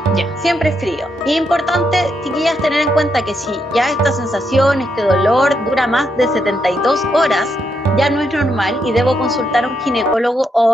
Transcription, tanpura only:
0.00 0.82 D2 medium
0.00 1.38 A2 medium
0.00 0.28 D3 medium
0.28 1.92 D3 medium
0.83 3.00 D2 medium
1.38 3.54 A2 medium
1.92 2.45 D3 medium
2.45 4.54 D3 medium
3.01 5.62 D2 medium
3.55 4.00 A2 medium
4.00 6.16 A2 medium
4.54 5.07 D3 medium
5.07 6.69 D3 medium
5.63 7.76 D2 medium
6.16 8.29 A2 medium
6.69 7.23 D3 medium
7.23 8.83 D3 medium
7.76 9.87 D2 medium
8.29 10.14 A2 medium
8.83 9.36 D3 medium
9.36 10.14 D3 medium
9.87 10.14 D2 medium

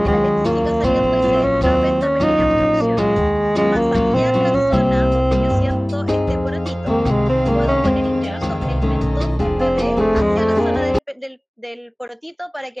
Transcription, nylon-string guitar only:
0.00 0.41 F#3 medium
0.00 0.41 C#4 soft
0.00 0.41 F4 medium
0.06 0.81 D#3 soft
0.45 0.80 F#3 soft
0.45 0.80 C#4 medium
0.45 0.81 F4 medium
0.84 1.59 A#2 soft
0.84 1.19 F#3 soft
0.84 1.20 F4 medium
1.23 1.58 F#3 medium
1.23 1.58 C#4 soft
1.23 1.59 F4 medium
1.63 2.38 D#3 soft
1.63 2.01 F#3 medium
1.63 2.01 F4 soft
2.20 2.94 F#3 medium
2.20 2.95 C#4 medium
2.20 2.95 F4 medium
2.39 3.15 A#2 soft
2.98 3.14 F#3 medium
2.98 3.14 C#4 medium
2.98 3.14 F4 medium
3.17 3.93 D#3 soft
3.57 3.92 F#3 medium
3.57 3.92 C#4 medium
3.57 3.92 F4 medium
3.95 4.71 A#2 soft
3.95 4.20 F#3 medium
3.95 4.20 C#4 soft
3.95 4.20 F4 medium
4.34 4.59 F#3 medium
4.34 4.59 C#4 medium
4.34 4.59 F4 medium
4.72 5.48 C3 soft
4.72 5.11 G3 soft
4.72 5.11 A#3 medium
4.72 5.11 E4 medium
5.31 6.06 G3 soft
5.31 6.06 A#3 medium
5.31 6.06 E4 medium
5.49 6.26 G2 soft
6.07 6.63 C4 soft
6.07 6.63 D#4 soft
6.07 6.64 G#4 medium
6.28 7.04 F2 soft
6.86 7.41 D#3 medium
6.86 7.42 G#3 medium
6.86 7.42 C4 medium
7.06 7.81 C3 soft
7.45 7.81 D#3 soft
7.45 7.81 G#3 soft
7.45 7.81 C4 medium
7.84 8.59 F2 soft
7.84 8.22 D#3 soft
7.84 8.22 G#3 soft
7.84 8.23 C4 medium
8.41 8.77 D#3 medium
8.41 8.77 G#3 soft
8.41 8.78 C4 medium
8.62 8.98 C3 soft
8.82 9.36 D#3 medium
8.82 9.37 A3 medium
8.82 9.37 C#4 medium
9.39 10.15 F3 soft
9.39 9.94 C4 soft
9.39 9.94 D4 medium
9.39 9.95 G#4 medium
9.97 10.52 C4 medium
9.97 10.52 D4 soft
9.97 10.53 G#4 medium
10.17 10.93 F3 soft
10.56 10.91 C4 soft
10.56 10.92 D4 soft
10.56 10.92 G#4 medium
10.94 10.99 F3 soft
10.94 10.99 C4 soft
10.94 10.99 D4 soft
10.94 10.99 G#4 medium

